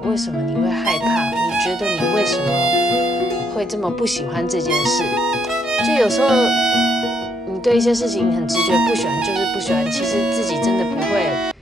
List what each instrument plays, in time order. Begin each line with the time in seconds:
0.02 steel-string acoustic guitar F#2 A#3
0.33 steel-string acoustic guitar E4
0.54 steel-string acoustic guitar F#2 A#3
0.85 steel-string acoustic guitar E4, fiddle C#6
1.02 steel-string acoustic guitar F#2 A#3, fiddle A#5
1.17 fiddle G#5
1.32 steel-string acoustic guitar A#4, fiddle A#5
1.51 steel-string acoustic guitar F#2, fiddle G#5
1.66 fiddle F#5
1.83 fiddle D#5
1.99 steel-string acoustic guitar C#3 F3 B3 F4 G#4, fiddle G#5
2.17 fiddle D#5
2.28 steel-string acoustic guitar F4
2.32 fiddle C#5
2.45 steel-string acoustic guitar C#3 B3, fiddle F5
2.73 steel-string acoustic guitar F4
2.89 steel-string acoustic guitar C#3 B3
3.20 steel-string acoustic guitar F#4
3.30 steel-string acoustic guitar G#4
3.40 steel-string acoustic guitar C#3
3.87 steel-string acoustic guitar C#3 B3
4.16 steel-string acoustic guitar F4
4.34 steel-string acoustic guitar C#3 B3
4.65 steel-string acoustic guitar F4
4.71 fiddle C#6
4.82 steel-string acoustic guitar C#3 B3, fiddle A#5
5.01 fiddle G#5
5.12 steel-string acoustic guitar G#4
5.17 fiddle A#5
5.33 steel-string acoustic guitar C#3, fiddle G#5
5.49 fiddle E5
5.65 fiddle D#5
5.78 steel-string acoustic guitar F#2 A#3, fiddle G#5
5.96 fiddle D#5
6.09 steel-string acoustic guitar E4, fiddle C#5
6.28 steel-string acoustic guitar F#2 A#3, fiddle F#5
6.56 steel-string acoustic guitar E4
6.73 steel-string acoustic guitar F#2 A#3
7.03 steel-string acoustic guitar A#4
7.22 steel-string acoustic guitar F#2
7.70 steel-string acoustic guitar F#2 A#3
8.01 steel-string acoustic guitar E4
8.19 steel-string acoustic guitar F#2 A#3
8.50 steel-string acoustic guitar E4
8.55 fiddle C#6
8.68 steel-string acoustic guitar F#2 A#3, fiddle A#5
8.89 fiddle G#5
8.98 steel-string acoustic guitar A#4
9.05 fiddle A#5
9.17 steel-string acoustic guitar F#2
9.22 fiddle G#5
9.36 fiddle F#5
9.67 steel-string acoustic guitar F#2 A#3, fiddle C#5
9.86 fiddle D#5
9.94 steel-string acoustic guitar C#4
10.00 steel-string acoustic guitar E4, fiddle C#5
10.11 steel-string acoustic guitar F#2 A#3
10.41 steel-string acoustic guitar E4
10.49 fiddle A#4
10.61 steel-string acoustic guitar F#2 A#3
10.90 steel-string acoustic guitar C#4
10.98 steel-string acoustic guitar E4, fiddle G#4
11.11 steel-string acoustic guitar F#2
11.28 fiddle F#4